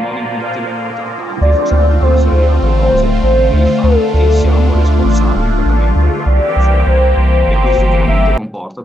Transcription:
Already playing: D2 D3 F3 A#3 F4 D5
0.20 A1
0.50 D1
0.81 A1
1.11 D2
1.41 D2 D3 A3 C4 F4 D5
1.71 D2
2.02 D2 C5
2.32 D2
2.62 A1 C5
2.93 D1
3.23 A1 C5
3.53 D2
3.84 D2 D4 A4
4.14 D2
4.44 D2
4.75 D2
5.05 A1
5.35 D1
5.66 A1
5.96 D2
6.26 C2 E3 A#3 C4 G4 D5
6.56 C2
6.87 C2 C5
7.17 C2
7.47 G1 C5
7.78 G1
8.08 G1 E5

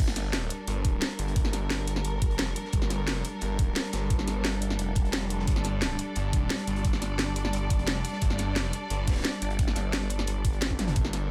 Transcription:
0.00 G1 G3 D4 A4 A#4
0.08 snare
0.16 snare, closed hi-hat
0.33 snare, closed hi-hat
0.50 closed hi-hat
0.67 G1, closed hi-hat
0.85 kick, closed hi-hat
1.02 snare, closed hi-hat, open hi-hat
1.10 closed hi-hat
1.19 G1, closed hi-hat
1.28 closed hi-hat
1.36 kick, closed hi-hat
1.44 snare
1.53 G1, snare, closed hi-hat
1.70 snare, closed hi-hat
1.88 closed hi-hat
1.96 snare
2.04 G1, closed hi-hat
2.22 kick, closed hi-hat
2.31 closed hi-hat
2.38 F1, snare, closed hi-hat
2.56 closed hi-hat
2.65 snare
2.73 G1, kick, closed hi-hat
2.82 snare
2.90 snare, closed hi-hat
3.07 snare, closed hi-hat
3.25 closed hi-hat
3.41 G1, closed hi-hat
3.59 kick, closed hi-hat
3.76 snare, closed hi-hat, open hi-hat
3.85 closed hi-hat
3.93 G1, snare, closed hi-hat
4.10 kick, closed hi-hat
4.19 snare
4.28 G1, snare, closed hi-hat
4.44 snare, closed hi-hat
4.62 closed hi-hat
4.70 snare
4.79 F1, closed hi-hat
4.95 kick, closed hi-hat
5.05 closed hi-hat
5.13 snare, closed hi-hat
5.30 closed hi-hat
5.39 snare
5.47 G1 D5, kick, closed hi-hat
5.56 snare
5.64 snare, closed hi-hat
5.81 snare, closed hi-hat
5.99 closed hi-hat
6.16 G1, closed hi-hat
6.33 kick, closed hi-hat
6.50 snare, closed hi-hat, open hi-hat
6.59 closed hi-hat
6.67 G1, closed hi-hat
6.76 closed hi-hat
6.85 kick, closed hi-hat
6.93 snare
7.02 G1, snare, closed hi-hat
7.18 snare, closed hi-hat
7.36 closed hi-hat
7.45 snare
7.53 G1, closed hi-hat
7.70 kick, closed hi-hat
7.79 closed hi-hat
7.87 F1, snare, closed hi-hat
8.05 closed hi-hat
8.13 snare
8.21 G1, kick, closed hi-hat
8.30 snare
8.38 snare, closed hi-hat
8.56 snare, closed hi-hat
8.73 closed hi-hat
8.90 G1, closed hi-hat
9.07 kick, snare, closed hi-hat
9.12 snare, closed hi-hat
9.16 snare, closed hi-hat
9.20 snare, closed hi-hat
9.24 snare, closed hi-hat, open hi-hat
9.33 closed hi-hat
9.42 G1, closed hi-hat
9.50 closed hi-hat
9.59 kick, closed hi-hat
9.68 snare
9.76 G1, snare, closed hi-hat
9.93 snare, closed hi-hat
10.10 closed hi-hat
10.19 snare
10.27 G1, closed hi-hat
10.45 kick, closed hi-hat
10.53 closed hi-hat
10.61 snare, closed hi-hat
10.70 kick, high tom
10.79 snare, closed hi-hat, mid tom
10.87 snare, closed hi-hat, mid tom
10.96 G1 A#4, kick, closed hi-hat
11.05 snare
11.13 snare, closed hi-hat

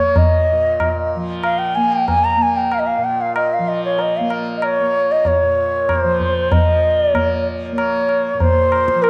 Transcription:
Already playing: A#2 F3 A#3 C#5
0.16 D#5, tabla tin, tabla ge
0.52 A#2
0.80 tabla na, tabla ge
1.15 F3
1.44 F5, tabla na
1.59 G5
1.75 A#3 G#5
1.92 G5
2.08 G#5, tabla tin, tabla ge
2.24 A#5
2.37 A#3
2.42 G#5
2.57 G5
2.72 F5, tabla na
2.79 D#5
2.87 F5
2.98 A#2
3.04 G5
3.21 F5
3.36 D#5, tabla na
3.53 F5
3.59 F3
3.68 D#5
3.85 C#5
3.99 D#5, tabla tin
4.17 A#3 F5
4.30 tabla na
4.57 D#5
4.62 C#5, tabla na
4.81 A#3
5.11 D#5
5.25 C#5, tabla tin, tabla ge
5.42 A#2
5.89 tabla na, tabla ge
5.98 C5
6.04 F3
6.20 tabla ge
6.52 F3 D#5, tabla tin, tabla ge
7.02 D5
7.14 A#3 C#5, tabla na, tabla ge
7.72 A#3
7.77 C#5, tabla na
8.09 tabla na
8.34 A#2
8.40 C5, tabla tin, tabla ge
8.72 tabla na
8.88 tabla ke
8.94 F3
9.03 A#4, tabla na

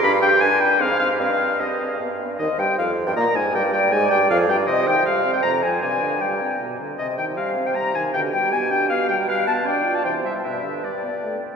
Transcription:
0.03 G2 D4 G4 B5
0.22 D4 G5
0.41 G2 D4 B4 G#5
0.60 D4 G5
0.79 G#2 C4 C5 F5
0.99 C4 F5
1.19 G2 C4 D#5 F5
1.40 C4
1.60 G2 C4 D#5
1.80 C4
2.00 G2 B3
2.21 B3
2.39 D#2 D#3 C5 D#5
2.58 G2 G3 G5
2.78 F2 F3 F5
3.07 G2 G3 G5
3.16 A#2 A#3 D#5 A#5
3.35 G#2 G#3 G#5
3.54 G2 G3 D5 G5
3.73 G2 G3 G5
3.92 G#2 G#3 D5 G#5
4.11 G2 G3 G5
4.30 F2 F3 F5
4.48 G2 G3 G5
4.67 C3 C5 D#5
4.87 D#3 G5
5.06 G3 F5
5.25 C4
5.33 G5
5.43 F2 C3 A#5
5.62 F3 G#5
5.81 G2 C3 D5 G#5
6.02 D3
6.21 G3 G5
6.41 C4
6.60 B2
6.80 D3
6.99 C3 D#5
7.18 D#3 G5
7.37 G3 C5 F5
7.57 C4
7.66 G5
7.75 G3 A#5
7.95 D#3 G#5
8.14 B2 D3 G4 G5
8.33 G3 G5
8.52 B3 G#5
8.71 D4 G5
8.90 B3 F5
9.09 G3 G5
9.27 G3 B4 F5
9.47 B3 A5
9.66 D4 D5 G5
9.85 F4
9.95 A5
10.04 C3 E3 C5 G5
10.24 G3 E5
10.44 G2 B2 B4 E5
10.64 D3
10.84 G3 D5
11.03 B3
11.23 A3

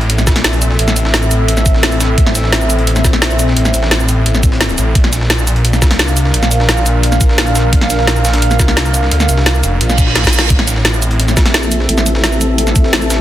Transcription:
Already playing: A1 C4 A4 E5, sub drop
0.01 closed hi-hat
0.10 closed hi-hat
0.18 snare, closed hi-hat, shaker
0.27 A#1, kick, snare, closed hi-hat, shaker
0.36 snare, closed hi-hat
0.44 snare, closed hi-hat
0.53 closed hi-hat, shaker
0.62 closed hi-hat, shaker
0.70 snare
0.79 A1, closed hi-hat
0.88 snare, shaker
0.96 closed hi-hat, shaker
1.05 snare
1.14 snare, closed hi-hat
1.22 shaker
1.31 closed hi-hat, shaker
1.48 closed hi-hat
1.57 snare, shaker
1.66 A1, kick, closed hi-hat, shaker
1.74 snare
1.83 snare, closed hi-hat
1.92 closed hi-hat, shaker
2.00 snare, closed hi-hat, shaker
2.18 A1, kick, closed hi-hat
2.26 snare
2.35 snare, closed hi-hat, shaker
2.44 snare
2.52 snare, closed hi-hat
2.61 shaker
2.70 closed hi-hat, shaker
2.79 closed hi-hat
2.87 closed hi-hat
2.96 snare, closed hi-hat, shaker
3.04 A#1, kick, snare, closed hi-hat, shaker
3.13 snare, closed hi-hat
3.22 snare, closed hi-hat
3.31 closed hi-hat, shaker
3.39 closed hi-hat, shaker
3.48 snare
3.57 A1, closed hi-hat
3.65 snare, shaker
3.74 A1, closed hi-hat, shaker
3.83 snare
3.91 snare, closed hi-hat
4.00 shaker
4.09 closed hi-hat, shaker
4.26 A1, closed hi-hat
4.35 snare, shaker
4.43 A1, kick, closed hi-hat, shaker
4.52 snare
4.61 snare, closed hi-hat
4.69 closed hi-hat, shaker
4.78 A1, closed hi-hat, shaker
4.95 A#1 D4 A#4 F5, kick, closed hi-hat
5.04 snare
5.13 snare, closed hi-hat, shaker
5.21 snare
5.30 snare, closed hi-hat
5.39 shaker
5.47 closed hi-hat, shaker
5.56 closed hi-hat
5.65 closed hi-hat
5.73 snare, closed hi-hat, shaker
5.82 C2, kick, snare, closed hi-hat, shaker
5.91 snare, closed hi-hat
5.99 snare, closed hi-hat
6.08 closed hi-hat, shaker
6.17 closed hi-hat, shaker
6.25 snare
6.34 A#1, closed hi-hat
6.43 snare, shaker
6.51 closed hi-hat, shaker
6.60 snare
6.69 snare, closed hi-hat
6.77 shaker
6.86 closed hi-hat, shaker
7.03 closed hi-hat
7.12 snare, shaker
7.21 A#1, kick, closed hi-hat, shaker
7.29 snare
7.38 snare, closed hi-hat
7.47 closed hi-hat, shaker
7.55 snare, closed hi-hat, shaker
7.73 A#1, kick, closed hi-hat
7.81 snare
7.90 snare, closed hi-hat, shaker
7.99 snare
8.07 snare, closed hi-hat
8.16 shaker
8.25 snare, closed hi-hat, shaker
8.33 snare, closed hi-hat
8.42 closed hi-hat
8.51 snare, closed hi-hat, shaker
8.59 C2, kick, snare, closed hi-hat, shaker
8.68 snare, closed hi-hat
8.77 snare, closed hi-hat
8.85 closed hi-hat, shaker
8.94 closed hi-hat, shaker
9.03 snare
9.11 D2, closed hi-hat
9.20 snare, shaker
9.29 C2, closed hi-hat, shaker
9.37 snare
9.46 snare, closed hi-hat
9.55 shaker
9.63 F1, closed hi-hat, shaker
9.81 A#1, closed hi-hat, reverse cymbal
9.89 snare, shaker
9.98 kick, closed hi-hat, shaker
10.07 snare
10.15 snare, closed hi-hat
10.24 kick, snare, closed hi-hat, shaker
10.33 A#1, closed hi-hat, shaker
10.39 snare
10.50 A1 C4 A4 E5, kick, closed hi-hat
10.59 snare
10.68 snare, closed hi-hat, shaker
10.76 snare
10.85 snare, closed hi-hat
10.94 shaker
11.02 closed hi-hat, shaker
11.11 closed hi-hat
11.20 closed hi-hat
11.28 snare, closed hi-hat, shaker
11.37 A#1, kick, snare, closed hi-hat, shaker
11.46 snare, closed hi-hat
11.54 snare, closed hi-hat
11.63 closed hi-hat, shaker
11.72 closed hi-hat, shaker
11.80 snare
11.89 A1, closed hi-hat
11.98 snare, shaker
12.06 closed hi-hat, shaker
12.15 snare
12.24 snare, closed hi-hat
12.32 shaker
12.41 closed hi-hat, shaker
12.58 closed hi-hat
12.67 snare, shaker
12.76 A1, kick, closed hi-hat, shaker
12.84 snare
12.93 snare, closed hi-hat
13.02 closed hi-hat, shaker
13.10 snare, closed hi-hat, shaker

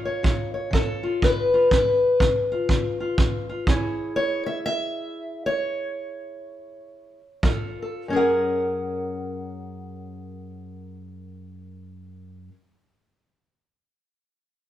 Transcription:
Already playing: C#3 F4
0.05 C#5
0.23 C#3, kick
0.54 C#5
0.71 C#3 A4, kick
1.03 F4
1.22 C#3 B4, kick
1.54 F4
1.71 C#3 B4, kick
2.20 C#3, kick
2.52 F4
2.69 C#3, kick
3.00 F4
3.18 C#3, kick
3.49 F4
3.67 F#2 E4 G#4 C#5, kick
4.16 C#5
4.46 E5
4.66 E5
5.46 C#5
7.43 G3 F4 A4, kick
7.82 A4
8.08 F#2 C#4
8.13 G#4 A#4 F#5

